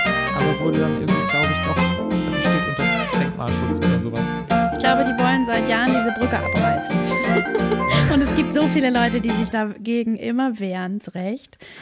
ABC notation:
X:1
M:4/4
L:1/16
Q:"Swing" 1/4=175
K:Bb
V:1 name="Electric slide guitar"
z16 | z16 | z16 | z4 f2 g2 f2 g2 b4 |
z4 f2 g2 d2 c2 f2 g2 | d2 c2 f2 g2 d2 c2 d4- | d8 z8 |]
V:2 name="Fiddle"
e2 _d2 c2 z6 d2 f2 | e2 _d2 c2 z4 =d2 e4 | f4 z12 | z16 |
z16 | z16 | z16 |]
V:3 name="Upright piano"
z6 [B,CEGB]6 z4 | z6 [A,CEFA]6 z4 | z8 z2 [B,DFAB]6 | z6 [B,DFAB]6 z4 |
[CEFAc]2 z8 z2 [CEFAc]2 z2 | [B,DFGB]2 z4 [B,DFGB]6 z4 | [A,CEFA]8- [A,CEFA]2 z6 |]
V:4 name="Steel-string acoustic guitar"
[C,G,B,EG]2 z2 [C,G,B,EG] z3 [C,G,B,EG]2 z2 [C,G,B,EG] z3 | [F,CEA]2 z2 [F,CEA] z3 [F,CEA]2 z2 [F,CEA] z3 | [D,F,B,DA]2 z2 [D,F,B,DA] z3 [D,F,B,DA]2 z2 [D,F,B,DA] z3 | [D,F,B,DA]2 z2 [D,F,B,DA] z3 [D,F,B,DA]2 z2 [D,F,B,DA] z3 |
[E,A,CFA]2 z2 [E,A,CFA] z3 [E,A,CFA]2 z2 [E,A,CFA] z3 | [D,F,B,DG]2 z2 [D,F,B,DG] z3 [D,F,B,DG]2 z2 [D,F,B,DG] z3 | [F,CEA]2 z2 [F,CEA] z3 [F,CEA]2 z2 [F,CEA] z3 |]
V:5 name="Analog synth bass" clef=bass
C,,8 G,,,8 | F,,8 C,,8 | B,,,8 F,,8 | B,,,4 D,,4 C,,4 B,,,4 |
A,,,8 F,,8 | G,,,8 D,,8 | F,,,8 C,,8 |]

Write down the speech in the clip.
aber wurde dann irgendwie, glaube ich, doch, ich glaube, die steht unter Denkmalschutz oder sowas. Ich glaube, die wollen seit Jahren diese Brücke abreißen. Und es gibt so viele Leute, die sich dagegen immer wehren, zu Recht.